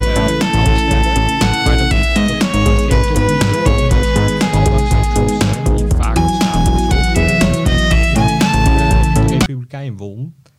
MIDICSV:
0, 0, Header, 1, 6, 480
1, 0, Start_track
1, 0, Tempo, 500000
1, 1833, Time_signature, 4, 2, 24, 8
1, 9082, End_track
2, 0, Start_track
2, 0, Title_t, "Fiddle"
2, 0, Program_c, 0, 110
2, 0, Note_on_c, 0, 71, 93
2, 394, Note_on_c, 0, 69, 92
2, 408, Note_off_c, 0, 71, 0
2, 1354, Note_on_c, 0, 78, 99
2, 1368, Note_off_c, 0, 69, 0
2, 1833, Note_on_c, 0, 76, 99
2, 1847, Note_off_c, 0, 78, 0
2, 2072, Note_on_c, 0, 75, 90
2, 2087, Note_off_c, 0, 76, 0
2, 2312, Note_on_c, 0, 73, 94
2, 2327, Note_off_c, 0, 75, 0
2, 2786, Note_off_c, 0, 73, 0
2, 2792, Note_on_c, 0, 71, 85
2, 3016, Note_off_c, 0, 71, 0
2, 3033, Note_on_c, 0, 71, 92
2, 3512, Note_on_c, 0, 73, 84
2, 3526, Note_off_c, 0, 71, 0
2, 3746, Note_off_c, 0, 73, 0
2, 3752, Note_on_c, 0, 71, 88
2, 4236, Note_on_c, 0, 68, 76
2, 4250, Note_off_c, 0, 71, 0
2, 5434, Note_off_c, 0, 68, 0
2, 5914, Note_on_c, 0, 80, 96
2, 6635, Note_on_c, 0, 78, 91
2, 6650, Note_off_c, 0, 80, 0
2, 6869, Note_off_c, 0, 78, 0
2, 6875, Note_on_c, 0, 76, 87
2, 7113, Note_on_c, 0, 73, 84
2, 7128, Note_off_c, 0, 76, 0
2, 7351, Note_off_c, 0, 73, 0
2, 7356, Note_on_c, 0, 75, 88
2, 7596, Note_on_c, 0, 76, 97
2, 7610, Note_off_c, 0, 75, 0
2, 7830, Note_off_c, 0, 76, 0
2, 7836, Note_on_c, 0, 80, 96
2, 8058, Note_off_c, 0, 80, 0
2, 8077, Note_on_c, 0, 81, 94
2, 8756, Note_off_c, 0, 81, 0
2, 9034, Note_on_c, 0, 78, 105
2, 9082, Note_off_c, 0, 78, 0
2, 9082, End_track
3, 0, Start_track
3, 0, Title_t, "FM electric piano"
3, 0, Program_c, 1, 5
3, 152, Note_on_c, 1, 61, 63
3, 153, Note_on_c, 1, 64, 61
3, 153, Note_on_c, 1, 69, 79
3, 154, Note_on_c, 1, 57, 71
3, 341, Note_off_c, 1, 61, 0
3, 341, Note_off_c, 1, 64, 0
3, 341, Note_off_c, 1, 69, 0
3, 342, Note_off_c, 1, 57, 0
3, 633, Note_on_c, 1, 69, 77
3, 634, Note_on_c, 1, 57, 71
3, 634, Note_on_c, 1, 61, 65
3, 634, Note_on_c, 1, 64, 64
3, 821, Note_off_c, 1, 69, 0
3, 822, Note_off_c, 1, 57, 0
3, 822, Note_off_c, 1, 61, 0
3, 822, Note_off_c, 1, 64, 0
3, 1111, Note_on_c, 1, 61, 78
3, 1111, Note_on_c, 1, 69, 93
3, 1112, Note_on_c, 1, 57, 84
3, 1112, Note_on_c, 1, 64, 77
3, 1300, Note_off_c, 1, 61, 0
3, 1300, Note_off_c, 1, 69, 0
3, 1301, Note_off_c, 1, 57, 0
3, 1301, Note_off_c, 1, 64, 0
3, 1592, Note_on_c, 1, 57, 69
3, 1593, Note_on_c, 1, 61, 67
3, 1593, Note_on_c, 1, 64, 65
3, 1593, Note_on_c, 1, 69, 80
3, 1781, Note_off_c, 1, 57, 0
3, 1781, Note_off_c, 1, 61, 0
3, 1781, Note_off_c, 1, 64, 0
3, 1781, Note_off_c, 1, 69, 0
3, 2073, Note_on_c, 1, 56, 72
3, 2073, Note_on_c, 1, 59, 63
3, 2073, Note_on_c, 1, 63, 66
3, 2073, Note_on_c, 1, 68, 75
3, 2261, Note_off_c, 1, 56, 0
3, 2261, Note_off_c, 1, 59, 0
3, 2261, Note_off_c, 1, 63, 0
3, 2261, Note_off_c, 1, 68, 0
3, 2551, Note_on_c, 1, 59, 64
3, 2551, Note_on_c, 1, 68, 77
3, 2552, Note_on_c, 1, 56, 73
3, 2552, Note_on_c, 1, 63, 63
3, 2740, Note_off_c, 1, 59, 0
3, 2740, Note_off_c, 1, 68, 0
3, 2741, Note_off_c, 1, 56, 0
3, 2741, Note_off_c, 1, 63, 0
3, 3032, Note_on_c, 1, 56, 73
3, 3032, Note_on_c, 1, 59, 64
3, 3032, Note_on_c, 1, 63, 64
3, 3032, Note_on_c, 1, 71, 80
3, 3221, Note_off_c, 1, 56, 0
3, 3221, Note_off_c, 1, 59, 0
3, 3221, Note_off_c, 1, 63, 0
3, 3221, Note_off_c, 1, 71, 0
3, 3510, Note_on_c, 1, 56, 74
3, 3511, Note_on_c, 1, 59, 65
3, 3511, Note_on_c, 1, 68, 78
3, 3512, Note_on_c, 1, 63, 67
3, 3700, Note_off_c, 1, 56, 0
3, 3700, Note_off_c, 1, 59, 0
3, 3701, Note_off_c, 1, 63, 0
3, 3701, Note_off_c, 1, 68, 0
3, 3991, Note_on_c, 1, 56, 69
3, 3991, Note_on_c, 1, 59, 63
3, 3991, Note_on_c, 1, 63, 63
3, 3991, Note_on_c, 1, 68, 76
3, 4180, Note_off_c, 1, 56, 0
3, 4180, Note_off_c, 1, 59, 0
3, 4180, Note_off_c, 1, 63, 0
3, 4180, Note_off_c, 1, 68, 0
3, 4471, Note_on_c, 1, 59, 66
3, 4471, Note_on_c, 1, 63, 65
3, 4472, Note_on_c, 1, 56, 71
3, 4472, Note_on_c, 1, 68, 78
3, 4660, Note_off_c, 1, 59, 0
3, 4661, Note_off_c, 1, 56, 0
3, 4661, Note_off_c, 1, 63, 0
3, 4661, Note_off_c, 1, 68, 0
3, 4952, Note_on_c, 1, 59, 78
3, 4952, Note_on_c, 1, 63, 77
3, 4953, Note_on_c, 1, 56, 83
3, 4953, Note_on_c, 1, 68, 93
3, 5141, Note_off_c, 1, 56, 0
3, 5141, Note_off_c, 1, 59, 0
3, 5141, Note_off_c, 1, 63, 0
3, 5141, Note_off_c, 1, 68, 0
3, 5434, Note_on_c, 1, 56, 85
3, 5434, Note_on_c, 1, 59, 79
3, 5434, Note_on_c, 1, 68, 94
3, 5435, Note_on_c, 1, 63, 78
3, 5622, Note_off_c, 1, 56, 0
3, 5622, Note_off_c, 1, 59, 0
3, 5622, Note_off_c, 1, 63, 0
3, 5622, Note_off_c, 1, 68, 0
3, 5913, Note_on_c, 1, 59, 65
3, 5913, Note_on_c, 1, 64, 63
3, 5914, Note_on_c, 1, 54, 71
3, 5914, Note_on_c, 1, 66, 76
3, 6101, Note_off_c, 1, 59, 0
3, 6101, Note_off_c, 1, 64, 0
3, 6102, Note_off_c, 1, 54, 0
3, 6102, Note_off_c, 1, 66, 0
3, 6393, Note_on_c, 1, 59, 63
3, 6393, Note_on_c, 1, 66, 77
3, 6394, Note_on_c, 1, 54, 70
3, 6394, Note_on_c, 1, 64, 63
3, 6581, Note_off_c, 1, 59, 0
3, 6581, Note_off_c, 1, 66, 0
3, 6582, Note_off_c, 1, 54, 0
3, 6582, Note_off_c, 1, 64, 0
3, 6872, Note_on_c, 1, 59, 65
3, 6873, Note_on_c, 1, 54, 67
3, 6873, Note_on_c, 1, 64, 67
3, 6873, Note_on_c, 1, 68, 76
3, 7061, Note_off_c, 1, 54, 0
3, 7061, Note_off_c, 1, 59, 0
3, 7061, Note_off_c, 1, 64, 0
3, 7061, Note_off_c, 1, 68, 0
3, 7354, Note_on_c, 1, 54, 72
3, 7354, Note_on_c, 1, 66, 78
3, 7355, Note_on_c, 1, 59, 65
3, 7355, Note_on_c, 1, 64, 65
3, 7542, Note_off_c, 1, 54, 0
3, 7542, Note_off_c, 1, 59, 0
3, 7542, Note_off_c, 1, 64, 0
3, 7542, Note_off_c, 1, 66, 0
3, 7833, Note_on_c, 1, 69, 79
3, 7834, Note_on_c, 1, 57, 72
3, 7834, Note_on_c, 1, 61, 61
3, 7834, Note_on_c, 1, 64, 64
3, 8021, Note_off_c, 1, 69, 0
3, 8022, Note_off_c, 1, 57, 0
3, 8022, Note_off_c, 1, 61, 0
3, 8022, Note_off_c, 1, 64, 0
3, 8313, Note_on_c, 1, 57, 70
3, 8313, Note_on_c, 1, 61, 64
3, 8313, Note_on_c, 1, 64, 65
3, 8313, Note_on_c, 1, 68, 79
3, 8501, Note_off_c, 1, 57, 0
3, 8501, Note_off_c, 1, 64, 0
3, 8501, Note_off_c, 1, 68, 0
3, 8502, Note_off_c, 1, 61, 0
3, 8793, Note_on_c, 1, 69, 96
3, 8794, Note_on_c, 1, 57, 85
3, 8794, Note_on_c, 1, 61, 78
3, 8794, Note_on_c, 1, 64, 79
3, 8981, Note_off_c, 1, 69, 0
3, 8982, Note_off_c, 1, 57, 0
3, 8982, Note_off_c, 1, 61, 0
3, 8982, Note_off_c, 1, 64, 0
3, 9082, End_track
4, 0, Start_track
4, 0, Title_t, "String machine"
4, 0, Program_c, 2, 50
4, 0, Note_on_c, 2, 49, 83
4, 0, Note_on_c, 2, 52, 78
4, 0, Note_on_c, 2, 57, 77
4, 0, Note_on_c, 2, 64, 90
4, 1813, Note_off_c, 2, 49, 0
4, 1813, Note_off_c, 2, 52, 0
4, 1813, Note_off_c, 2, 57, 0
4, 1813, Note_off_c, 2, 64, 0
4, 1832, Note_on_c, 2, 51, 82
4, 1832, Note_on_c, 2, 68, 89
4, 1833, Note_on_c, 2, 56, 76
4, 1833, Note_on_c, 2, 59, 75
4, 5634, Note_off_c, 2, 51, 0
4, 5634, Note_off_c, 2, 56, 0
4, 5634, Note_off_c, 2, 68, 0
4, 5675, Note_on_c, 2, 54, 75
4, 5677, Note_on_c, 2, 66, 89
4, 5678, Note_on_c, 2, 52, 83
4, 7555, Note_off_c, 2, 59, 0
4, 7575, Note_off_c, 2, 54, 0
4, 7576, Note_off_c, 2, 66, 0
4, 7592, Note_on_c, 2, 64, 91
4, 7593, Note_on_c, 2, 49, 81
4, 7593, Note_on_c, 2, 57, 76
4, 9082, Note_off_c, 2, 49, 0
4, 9082, Note_off_c, 2, 52, 0
4, 9082, Note_off_c, 2, 57, 0
4, 9082, Note_off_c, 2, 64, 0
4, 9082, End_track
5, 0, Start_track
5, 0, Title_t, "Analog synth bass"
5, 0, Program_c, 3, 38
5, 153, Note_on_c, 3, 45, 100
5, 262, Note_off_c, 3, 45, 0
5, 513, Note_on_c, 3, 33, 89
5, 622, Note_off_c, 3, 33, 0
5, 633, Note_on_c, 3, 33, 101
5, 742, Note_off_c, 3, 33, 0
5, 872, Note_on_c, 3, 33, 107
5, 982, Note_off_c, 3, 33, 0
5, 1112, Note_on_c, 3, 33, 97
5, 1222, Note_off_c, 3, 33, 0
5, 1351, Note_on_c, 3, 33, 94
5, 1461, Note_off_c, 3, 33, 0
5, 1591, Note_on_c, 3, 33, 96
5, 1701, Note_off_c, 3, 33, 0
5, 1833, Note_on_c, 3, 32, 109
5, 1942, Note_off_c, 3, 32, 0
5, 2073, Note_on_c, 3, 44, 93
5, 2182, Note_off_c, 3, 44, 0
5, 2433, Note_on_c, 3, 32, 93
5, 2542, Note_off_c, 3, 32, 0
5, 2552, Note_on_c, 3, 32, 97
5, 2662, Note_off_c, 3, 32, 0
5, 2793, Note_on_c, 3, 32, 110
5, 2902, Note_off_c, 3, 32, 0
5, 3033, Note_on_c, 3, 32, 96
5, 3142, Note_off_c, 3, 32, 0
5, 3271, Note_on_c, 3, 32, 98
5, 3381, Note_off_c, 3, 32, 0
5, 3511, Note_on_c, 3, 32, 101
5, 3621, Note_off_c, 3, 32, 0
5, 3752, Note_on_c, 3, 32, 110
5, 3862, Note_off_c, 3, 32, 0
5, 3993, Note_on_c, 3, 44, 102
5, 4102, Note_off_c, 3, 44, 0
5, 4352, Note_on_c, 3, 32, 99
5, 4462, Note_off_c, 3, 32, 0
5, 4472, Note_on_c, 3, 32, 98
5, 4582, Note_off_c, 3, 32, 0
5, 4713, Note_on_c, 3, 32, 106
5, 4822, Note_off_c, 3, 32, 0
5, 4952, Note_on_c, 3, 32, 94
5, 5062, Note_off_c, 3, 32, 0
5, 5193, Note_on_c, 3, 32, 102
5, 5302, Note_off_c, 3, 32, 0
5, 5431, Note_on_c, 3, 32, 103
5, 5541, Note_off_c, 3, 32, 0
5, 5674, Note_on_c, 3, 28, 104
5, 5783, Note_off_c, 3, 28, 0
5, 5913, Note_on_c, 3, 40, 107
5, 6022, Note_off_c, 3, 40, 0
5, 6273, Note_on_c, 3, 28, 99
5, 6382, Note_off_c, 3, 28, 0
5, 6394, Note_on_c, 3, 28, 101
5, 6503, Note_off_c, 3, 28, 0
5, 6633, Note_on_c, 3, 28, 103
5, 6742, Note_off_c, 3, 28, 0
5, 6874, Note_on_c, 3, 28, 101
5, 6983, Note_off_c, 3, 28, 0
5, 7114, Note_on_c, 3, 28, 101
5, 7223, Note_off_c, 3, 28, 0
5, 7352, Note_on_c, 3, 28, 92
5, 7462, Note_off_c, 3, 28, 0
5, 7595, Note_on_c, 3, 33, 112
5, 7703, Note_off_c, 3, 33, 0
5, 7834, Note_on_c, 3, 45, 102
5, 7943, Note_off_c, 3, 45, 0
5, 8194, Note_on_c, 3, 33, 91
5, 8303, Note_off_c, 3, 33, 0
5, 8313, Note_on_c, 3, 33, 107
5, 8422, Note_off_c, 3, 33, 0
5, 8553, Note_on_c, 3, 33, 108
5, 8662, Note_off_c, 3, 33, 0
5, 8792, Note_on_c, 3, 33, 98
5, 8902, Note_off_c, 3, 33, 0
5, 9033, Note_on_c, 3, 33, 96
5, 9082, Note_off_c, 3, 33, 0
5, 9082, End_track
6, 0, Start_track
6, 0, Title_t, "Drums"
6, 30, Note_on_c, 9, 42, 58
6, 126, Note_off_c, 9, 42, 0
6, 151, Note_on_c, 9, 42, 64
6, 247, Note_off_c, 9, 42, 0
6, 272, Note_on_c, 9, 42, 46
6, 368, Note_off_c, 9, 42, 0
6, 393, Note_on_c, 9, 38, 108
6, 394, Note_on_c, 9, 42, 62
6, 489, Note_off_c, 9, 38, 0
6, 490, Note_off_c, 9, 42, 0
6, 513, Note_on_c, 9, 42, 43
6, 609, Note_off_c, 9, 42, 0
6, 631, Note_on_c, 9, 42, 70
6, 632, Note_on_c, 9, 36, 84
6, 727, Note_off_c, 9, 42, 0
6, 728, Note_off_c, 9, 36, 0
6, 753, Note_on_c, 9, 42, 48
6, 849, Note_off_c, 9, 42, 0
6, 872, Note_on_c, 9, 36, 89
6, 873, Note_on_c, 9, 42, 76
6, 968, Note_off_c, 9, 36, 0
6, 969, Note_off_c, 9, 42, 0
6, 994, Note_on_c, 9, 42, 53
6, 1090, Note_off_c, 9, 42, 0
6, 1111, Note_on_c, 9, 42, 77
6, 1207, Note_off_c, 9, 42, 0
6, 1235, Note_on_c, 9, 42, 50
6, 1331, Note_off_c, 9, 42, 0
6, 1354, Note_on_c, 9, 42, 75
6, 1355, Note_on_c, 9, 38, 105
6, 1450, Note_off_c, 9, 42, 0
6, 1451, Note_off_c, 9, 38, 0
6, 1474, Note_on_c, 9, 42, 58
6, 1570, Note_off_c, 9, 42, 0
6, 1591, Note_on_c, 9, 36, 96
6, 1596, Note_on_c, 9, 42, 80
6, 1687, Note_off_c, 9, 36, 0
6, 1692, Note_off_c, 9, 42, 0
6, 1713, Note_on_c, 9, 42, 47
6, 1809, Note_off_c, 9, 42, 0
6, 1833, Note_on_c, 9, 36, 111
6, 1833, Note_on_c, 9, 42, 70
6, 1929, Note_off_c, 9, 36, 0
6, 1929, Note_off_c, 9, 42, 0
6, 1952, Note_on_c, 9, 42, 58
6, 2048, Note_off_c, 9, 42, 0
6, 2072, Note_on_c, 9, 42, 63
6, 2168, Note_off_c, 9, 42, 0
6, 2192, Note_on_c, 9, 42, 48
6, 2288, Note_off_c, 9, 42, 0
6, 2312, Note_on_c, 9, 38, 107
6, 2313, Note_on_c, 9, 42, 62
6, 2408, Note_off_c, 9, 38, 0
6, 2409, Note_off_c, 9, 42, 0
6, 2435, Note_on_c, 9, 42, 44
6, 2531, Note_off_c, 9, 42, 0
6, 2553, Note_on_c, 9, 36, 85
6, 2553, Note_on_c, 9, 42, 69
6, 2649, Note_off_c, 9, 36, 0
6, 2649, Note_off_c, 9, 42, 0
6, 2675, Note_on_c, 9, 42, 50
6, 2771, Note_off_c, 9, 42, 0
6, 2793, Note_on_c, 9, 36, 93
6, 2794, Note_on_c, 9, 42, 75
6, 2889, Note_off_c, 9, 36, 0
6, 2890, Note_off_c, 9, 42, 0
6, 2914, Note_on_c, 9, 42, 54
6, 3010, Note_off_c, 9, 42, 0
6, 3032, Note_on_c, 9, 42, 75
6, 3128, Note_off_c, 9, 42, 0
6, 3155, Note_on_c, 9, 42, 47
6, 3251, Note_off_c, 9, 42, 0
6, 3274, Note_on_c, 9, 42, 76
6, 3275, Note_on_c, 9, 38, 102
6, 3370, Note_off_c, 9, 42, 0
6, 3371, Note_off_c, 9, 38, 0
6, 3394, Note_on_c, 9, 42, 56
6, 3490, Note_off_c, 9, 42, 0
6, 3511, Note_on_c, 9, 36, 95
6, 3515, Note_on_c, 9, 42, 78
6, 3607, Note_off_c, 9, 36, 0
6, 3611, Note_off_c, 9, 42, 0
6, 3632, Note_on_c, 9, 42, 47
6, 3728, Note_off_c, 9, 42, 0
6, 3753, Note_on_c, 9, 36, 114
6, 3753, Note_on_c, 9, 42, 69
6, 3849, Note_off_c, 9, 36, 0
6, 3849, Note_off_c, 9, 42, 0
6, 3871, Note_on_c, 9, 42, 58
6, 3967, Note_off_c, 9, 42, 0
6, 3992, Note_on_c, 9, 42, 64
6, 4088, Note_off_c, 9, 42, 0
6, 4111, Note_on_c, 9, 42, 47
6, 4207, Note_off_c, 9, 42, 0
6, 4232, Note_on_c, 9, 38, 106
6, 4233, Note_on_c, 9, 42, 66
6, 4328, Note_off_c, 9, 38, 0
6, 4329, Note_off_c, 9, 42, 0
6, 4354, Note_on_c, 9, 42, 43
6, 4450, Note_off_c, 9, 42, 0
6, 4471, Note_on_c, 9, 42, 70
6, 4472, Note_on_c, 9, 36, 86
6, 4567, Note_off_c, 9, 42, 0
6, 4568, Note_off_c, 9, 36, 0
6, 4593, Note_on_c, 9, 42, 49
6, 4689, Note_off_c, 9, 42, 0
6, 4712, Note_on_c, 9, 36, 93
6, 4713, Note_on_c, 9, 42, 73
6, 4808, Note_off_c, 9, 36, 0
6, 4809, Note_off_c, 9, 42, 0
6, 4834, Note_on_c, 9, 42, 55
6, 4930, Note_off_c, 9, 42, 0
6, 4951, Note_on_c, 9, 42, 80
6, 5047, Note_off_c, 9, 42, 0
6, 5074, Note_on_c, 9, 42, 50
6, 5170, Note_off_c, 9, 42, 0
6, 5192, Note_on_c, 9, 42, 72
6, 5193, Note_on_c, 9, 38, 102
6, 5288, Note_off_c, 9, 42, 0
6, 5289, Note_off_c, 9, 38, 0
6, 5313, Note_on_c, 9, 42, 57
6, 5409, Note_off_c, 9, 42, 0
6, 5432, Note_on_c, 9, 36, 91
6, 5436, Note_on_c, 9, 42, 80
6, 5528, Note_off_c, 9, 36, 0
6, 5532, Note_off_c, 9, 42, 0
6, 5551, Note_on_c, 9, 42, 47
6, 5647, Note_off_c, 9, 42, 0
6, 5672, Note_on_c, 9, 42, 68
6, 5673, Note_on_c, 9, 36, 112
6, 5768, Note_off_c, 9, 42, 0
6, 5769, Note_off_c, 9, 36, 0
6, 5792, Note_on_c, 9, 42, 58
6, 5888, Note_off_c, 9, 42, 0
6, 5913, Note_on_c, 9, 42, 65
6, 6009, Note_off_c, 9, 42, 0
6, 6033, Note_on_c, 9, 42, 48
6, 6129, Note_off_c, 9, 42, 0
6, 6152, Note_on_c, 9, 38, 103
6, 6153, Note_on_c, 9, 42, 66
6, 6248, Note_off_c, 9, 38, 0
6, 6249, Note_off_c, 9, 42, 0
6, 6274, Note_on_c, 9, 42, 44
6, 6370, Note_off_c, 9, 42, 0
6, 6391, Note_on_c, 9, 42, 70
6, 6393, Note_on_c, 9, 36, 82
6, 6487, Note_off_c, 9, 42, 0
6, 6489, Note_off_c, 9, 36, 0
6, 6514, Note_on_c, 9, 42, 49
6, 6610, Note_off_c, 9, 42, 0
6, 6634, Note_on_c, 9, 36, 93
6, 6634, Note_on_c, 9, 42, 72
6, 6730, Note_off_c, 9, 36, 0
6, 6730, Note_off_c, 9, 42, 0
6, 6754, Note_on_c, 9, 42, 54
6, 6850, Note_off_c, 9, 42, 0
6, 6871, Note_on_c, 9, 42, 75
6, 6967, Note_off_c, 9, 42, 0
6, 6994, Note_on_c, 9, 42, 50
6, 7090, Note_off_c, 9, 42, 0
6, 7113, Note_on_c, 9, 42, 73
6, 7115, Note_on_c, 9, 38, 103
6, 7209, Note_off_c, 9, 42, 0
6, 7211, Note_off_c, 9, 38, 0
6, 7234, Note_on_c, 9, 42, 55
6, 7330, Note_off_c, 9, 42, 0
6, 7352, Note_on_c, 9, 36, 94
6, 7356, Note_on_c, 9, 42, 81
6, 7448, Note_off_c, 9, 36, 0
6, 7452, Note_off_c, 9, 42, 0
6, 7471, Note_on_c, 9, 42, 47
6, 7567, Note_off_c, 9, 42, 0
6, 7594, Note_on_c, 9, 36, 111
6, 7594, Note_on_c, 9, 42, 69
6, 7690, Note_off_c, 9, 36, 0
6, 7690, Note_off_c, 9, 42, 0
6, 7713, Note_on_c, 9, 42, 58
6, 7809, Note_off_c, 9, 42, 0
6, 7831, Note_on_c, 9, 42, 62
6, 7927, Note_off_c, 9, 42, 0
6, 7952, Note_on_c, 9, 42, 47
6, 8048, Note_off_c, 9, 42, 0
6, 8072, Note_on_c, 9, 38, 110
6, 8073, Note_on_c, 9, 42, 64
6, 8168, Note_off_c, 9, 38, 0
6, 8169, Note_off_c, 9, 42, 0
6, 8194, Note_on_c, 9, 42, 44
6, 8290, Note_off_c, 9, 42, 0
6, 8311, Note_on_c, 9, 42, 70
6, 8313, Note_on_c, 9, 36, 86
6, 8407, Note_off_c, 9, 42, 0
6, 8409, Note_off_c, 9, 36, 0
6, 8433, Note_on_c, 9, 42, 51
6, 8529, Note_off_c, 9, 42, 0
6, 8552, Note_on_c, 9, 42, 77
6, 8553, Note_on_c, 9, 36, 94
6, 8648, Note_off_c, 9, 42, 0
6, 8649, Note_off_c, 9, 36, 0
6, 8673, Note_on_c, 9, 42, 56
6, 8769, Note_off_c, 9, 42, 0
6, 8790, Note_on_c, 9, 42, 75
6, 8886, Note_off_c, 9, 42, 0
6, 8913, Note_on_c, 9, 42, 48
6, 9009, Note_off_c, 9, 42, 0
6, 9030, Note_on_c, 9, 42, 73
6, 9031, Note_on_c, 9, 38, 105
6, 9082, Note_off_c, 9, 38, 0
6, 9082, Note_off_c, 9, 42, 0
6, 9082, End_track
0, 0, End_of_file